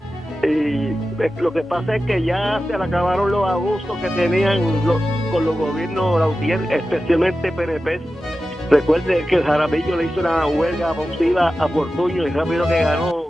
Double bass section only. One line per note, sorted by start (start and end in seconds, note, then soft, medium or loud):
0.65 0.94 A1 medium
1.72 2.02 B1 medium
2.79 3.08 E1 medium
3.83 5.92 A1 medium
5.96 6.29 G#1 soft
6.32 6.68 A1 soft
6.69 7.06 B1 soft
7.07 8.04 E1 soft
8.23 8.30 B1 medium
8.41 8.49 B1 medium
8.60 8.67 B1 medium
8.77 8.84 B1 medium
8.95 9.03 B1 medium
9.14 9.21 B1 medium
9.31 9.38 D#2 medium
9.49 9.56 D#2 medium
9.66 9.73 D#2 medium
9.84 9.91 D#2 medium
10.01 10.08 D#2 medium
10.18 10.25 D#2 medium
10.36 10.43 C#2 medium
10.54 10.61 C#2 medium
10.71 10.78 C#2 medium
10.89 10.96 C#2 medium
11.05 11.12 C#2 medium
11.23 11.30 C#2 medium
11.40 11.47 E2 medium
11.58 11.65 E2 medium
11.75 11.82 E2 medium
11.92 11.99 E2 medium
12.09 12.16 E2 medium
12.27 12.34 E2 medium
12.44 12.51 E2 medium
12.62 12.69 E2 medium
12.79 12.86 E2 medium
12.97 13.05 E2 medium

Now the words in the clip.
Y eh, lo que pasa es que ya se le acabaron los abusos que tenían con los gobiernos Lautier, especialmente PNP. Recuerde que el Jaramillo le hizo una huelga abusiva a Fortuño y rápido que ganó